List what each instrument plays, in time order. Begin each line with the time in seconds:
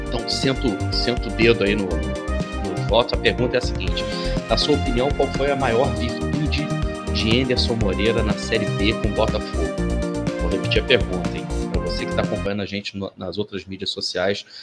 Already playing: analog synth pad G3 A#3 D4 F4, analog polysynth D5
0.06 analog synth bass G1, closed hi-hat
0.19 tine electric piano D4 G4 A#4, analog polysynth F5, closed hi-hat
0.31 analog synth bass G1, closed hi-hat
0.43 tine electric piano D4 G4 A#4, snare
0.56 analog synth bass G1, closed hi-hat
0.68 tine electric piano D4 G4 C5, closed hi-hat
0.80 analog synth bass G2, closed hi-hat
0.92 analog synth bass G1, tine electric piano D4 G4 A#4, analog polysynth F5, closed hi-hat
1.05 closed hi-hat
1.17 analog synth bass G1, tine electric piano D4 G4 A#4, kick, closed hi-hat
1.29 analog synth bass G1, analog polysynth D5, closed hi-hat
1.42 analog synth bass G1, tine electric piano D4 G4 A#4, snare
1.54 closed hi-hat
1.66 analog synth bass G1, tine electric piano D4 G4 A#4, analog polysynth A#4, closed hi-hat
1.78 closed hi-hat
1.91 analog synth bass C2, analog synth pad G3 C4 D#4, tine electric piano D#4 G4 C5, analog polysynth D5, closed hi-hat
2.03 analog synth bass C2, closed hi-hat
2.15 tine electric piano D#4 G4 C5, closed hi-hat
2.28 analog synth bass C2, analog polysynth D#5, closed hi-hat
2.40 tine electric piano D#4 G4 C5, snare
2.52 analog synth bass C2, closed hi-hat
2.57 analog polysynth G5
2.64 tine electric piano D#4 G4 C5, analog polysynth F5, closed hi-hat
2.77 analog synth bass C3, closed hi-hat
2.89 analog synth bass A#1, analog synth pad F3 A#3 F4, tine electric piano D4 F4 A#4, kick, closed hi-hat
3.01 closed hi-hat
3.14 analog synth bass A#1, tine electric piano D4 F4 A#4, kick, closed hi-hat
3.26 analog synth bass A#1, closed hi-hat
3.38 analog synth bass A#1, tine electric piano D4 F4 A#4, high tom
3.63 analog synth bass A#1, tine electric piano D4 F4 C5, mid tom
3.75 floor tom
3.87 analog synth bass F1, analog synth pad C3 F3 G#3 F4, synth pluck F3, tine electric piano C4 F4 G#4, analog polysynth C5, kick, crash
4.00 analog synth bass F1, synth pluck G#3, closed hi-hat
4.12 synth pluck F3, tine electric piano C4 F4 G#4, closed hi-hat
4.24 analog synth bass F1, synth pluck C4, closed hi-hat
4.37 synth pluck F3, tine electric piano C4 F4 G#4, analog polysynth D#5, snare
4.49 analog synth bass F1, synth pluck F4, closed hi-hat
4.61 synth pluck F3, tine electric piano C4 F4 G#4, analog polysynth F5, closed hi-hat
4.74 analog synth bass F2, synth pluck F5, closed hi-hat
4.86 analog synth bass F1, synth pluck F3, tine electric piano C4 F4 G#4, closed hi-hat
4.98 synth pluck G#5, closed hi-hat
5.10 analog synth bass F1, synth pluck F3, tine electric piano C4 F4 G#4, analog polysynth F5, kick, closed hi-hat
5.23 analog synth bass F1, synth pluck C6, closed hi-hat
5.35 analog synth bass F1, synth pluck F3, tine electric piano C4 F4 G#4, snare, clap
5.47 synth pluck F6, closed hi-hat
5.60 analog synth bass F1, synth pluck F3, tine electric piano C4 F4 G#4, analog polysynth D#5, open hi-hat
5.72 synth pluck G#3, closed hi-hat
5.84 analog synth bass D#2, analog synth pad D#3 G3 A#3 G4, synth pluck G3, tine electric piano A#3 D#4 G4, closed hi-hat
5.96 analog synth bass D#2, synth pluck A#3, closed hi-hat
6.09 synth pluck G3, tine electric piano A#3 D#4 G4, closed hi-hat
6.21 analog synth bass D#2, synth pluck D#4, closed hi-hat
6.33 synth pluck G3, tine electric piano A#3 D#4 G4, analog polysynth D5, snare
6.46 analog synth bass D#2, synth pluck G4, closed hi-hat
6.58 synth pluck G3, tine electric piano A#3 D#4 G4, analog polysynth D#5, closed hi-hat
6.70 analog synth bass D#3, synth pluck G5, closed hi-hat
6.82 analog synth bass D#2, synth pluck G3, tine electric piano A#3 D#4 G4, kick, closed hi-hat
6.95 synth pluck A#5, closed hi-hat
7.07 analog synth bass D#2, synth pluck G3, tine electric piano A#3 D#4 G4, closed hi-hat
7.19 analog synth bass D#2, synth pluck D#6, closed hi-hat
7.32 analog synth bass D#2, synth pluck G3, tine electric piano A#3 D#4 G4, snare, clap
7.44 synth pluck G6, closed hi-hat
7.56 analog synth bass D#2, synth pluck G3, tine electric piano A#3 D#4 G4, open hi-hat
7.69 synth pluck A#3, closed hi-hat
7.81 analog synth bass C2, synth pluck G3, tine electric piano C4 D#4 G4, analog synth pad C4, analog polysynth C5, kick, closed hi-hat
7.93 analog synth bass C2, synth pluck C4, closed hi-hat
8.06 synth pluck G3, tine electric piano C4 D#4 G4, closed hi-hat
8.18 analog synth bass C2, synth pluck D#4, closed hi-hat
8.30 synth pluck G3, tine electric piano C4 D#4 G4, analog polysynth D5, snare
8.42 analog synth bass C2, synth pluck G4, closed hi-hat
8.55 synth pluck G3, tine electric piano C4 D#4 G4, analog polysynth D#5, closed hi-hat
8.67 analog synth bass C3, synth pluck G5, closed hi-hat
8.79 analog synth bass C2, synth pluck G3, tine electric piano C4 D#4 G4, closed hi-hat
8.91 synth pluck C6, closed hi-hat
9.04 analog synth bass C2, synth pluck G3, tine electric piano C4 D#4 G4, analog polysynth D#5, kick, closed hi-hat
9.16 analog synth bass C2, synth pluck D#6, closed hi-hat
9.28 analog synth bass C2, synth pluck G3, tine electric piano C4 D#4 G4, snare, clap
9.41 synth pluck G6, closed hi-hat
9.53 analog synth bass C2, synth pluck G3, tine electric piano C4 D#4 G4, analog polysynth D5, open hi-hat
9.65 synth pluck C4, closed hi-hat
9.78 analog synth bass A#1, analog synth pad D3 F3 A#3 F4, synth pluck F3, tine electric piano D4 F4 A#4, closed hi-hat
9.90 analog synth bass A#1, synth pluck A#3, closed hi-hat
10.02 synth pluck F3, tine electric piano D4 F4 A#4, closed hi-hat
10.14 analog synth bass A#1, synth pluck D4, closed hi-hat
10.27 synth pluck F3, tine electric piano D4 F4 C5, analog polysynth C5, snare
10.39 analog synth bass A#1, synth pluck F4, closed hi-hat
10.51 synth pluck F3, tine electric piano D4 F4 A#4, analog polysynth D5, closed hi-hat
10.64 analog synth bass A#2, synth pluck F5, closed hi-hat
10.76 analog synth bass A#1, synth pluck F3, tine electric piano D4 F4 A#4, kick, closed hi-hat
10.88 synth pluck A#5, closed hi-hat
11.01 analog synth bass A#1, synth pluck F3, tine electric piano D4 F4 A#4, kick, closed hi-hat
11.13 analog synth bass A#1, synth pluck D6, closed hi-hat
11.25 analog synth bass A#1, synth pluck F3, tine electric piano D4 F4 A#4, snare, clap
11.38 synth pluck F6, closed hi-hat
11.50 analog synth bass A#1, synth pluck F3, tine electric piano D4 F4 A#4, open hi-hat
11.62 synth pluck A#3, closed hi-hat
11.74 analog synth bass F1, analog synth pad C3 G#3 F4, synth pluck F3, tine electric piano C4 F4 G#4, analog polysynth C5, kick, closed hi-hat
11.87 analog synth bass F1, synth pluck G#3, closed hi-hat
11.99 synth pluck F3, tine electric piano C4 F4 G#4, closed hi-hat
12.11 analog synth bass F1, synth pluck C4, closed hi-hat
12.23 synth pluck F3, tine electric piano C4 F4 G#4, analog polysynth D#5, snare
12.36 analog synth bass F1, synth pluck F4, closed hi-hat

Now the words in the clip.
Então, sento, sento o dedo aí no, no, nos votos. A pergunta é a seguinte: na sua opinião, qual foi a maior virtude de Anderson Moreira na Série B com Botafogo? Vou repetir a pergunta, hein? Para você que está acompanhando a gente no, nas outras mídias sociais,